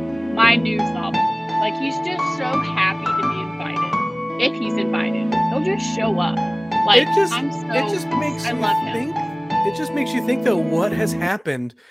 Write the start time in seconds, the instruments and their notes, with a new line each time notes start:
Already playing: fm bass E2, steel-string acoustic guitar E2 A3 E4 B4, string section A3 B3 C#4
0.09 steel-string acoustic guitar C#4
0.43 fm bass E2, steel-string acoustic guitar A3 B4
0.79 steel-string acoustic guitar C#4, felt piano G#5
1.13 fm bass E1, steel-string acoustic guitar E2 A4, string section E3 D4 A4, felt piano A5
1.49 steel-string acoustic guitar E4, felt piano A5
1.83 steel-string acoustic guitar D3 A4
2.19 steel-string acoustic guitar E4, felt piano C#6
2.53 fm bass A1, steel-string acoustic guitar E2, felt piano D6
2.90 steel-string acoustic guitar D4
3.06 felt piano E6
3.23 fm bass A1, steel-string acoustic guitar D3 A4, felt piano D6
3.60 steel-string acoustic guitar D4
3.76 felt piano D6
3.93 fm bass E1, steel-string acoustic guitar E2 B4, string section A3 B3 C#4, felt piano C#6
4.30 steel-string acoustic guitar E4
4.64 steel-string acoustic guitar A3 B4
5.00 steel-string acoustic guitar E4
5.32 fm bass E2, steel-string acoustic guitar E2, felt piano A5
5.69 steel-string acoustic guitar C#4
6.03 fm bass E2, steel-string acoustic guitar A3 B4
6.37 steel-string acoustic guitar C#4, felt piano G#5
6.72 fm bass E1, steel-string acoustic guitar E2 A4, string section E3 D4 A4, felt piano A5
7.06 steel-string acoustic guitar E4, felt piano A5
7.42 steel-string acoustic guitar D3 A4
7.76 steel-string acoustic guitar E4, felt piano G#5
8.11 fm bass A1, steel-string acoustic guitar E2, felt piano B5
8.49 steel-string acoustic guitar D4
8.64 felt piano A5
8.82 fm bass A1, steel-string acoustic guitar D3 A4
9.16 steel-string acoustic guitar D4, felt piano G#5
9.50 fm bass E1, steel-string acoustic guitar E2 B4, string section A3 B3 C#4, felt piano A5
9.89 steel-string acoustic guitar E4
10.23 steel-string acoustic guitar A3 B4
10.58 steel-string acoustic guitar E4
10.92 fm bass E2, steel-string acoustic guitar E2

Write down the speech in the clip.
my new Sobble. Like he's just so happy to be invited. If he's invited, he'll just show up. Like it just I'm so. it just I'm makes I you love him. think it just makes you think though what has happened